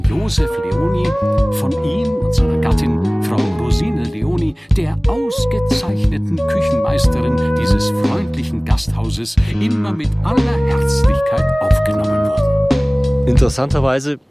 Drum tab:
CC |x------|-------|-------|-------|
HH |-xxxxxx|xxxxxxx|xxxxxxx|xxxxxxx|
SD |---r---|---o---|---o---|---o---|
BD |oo--o--|oo--o--|oo--o--|o-o--o-|

CC |x------|-------|
HH |-xxxxxx|xxxxxxx|
SD |---o---|---o---|
BD |o----o-|o----o-|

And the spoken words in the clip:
Josef Leoni, von ihm und seiner Gattin Frau Rosine Leoni, der ausgezeichneten Küchenmeisterin dieses freundlichen Gasthauses, immer mit aller Herzlichkeit aufgenommen wurden. Interessanterweise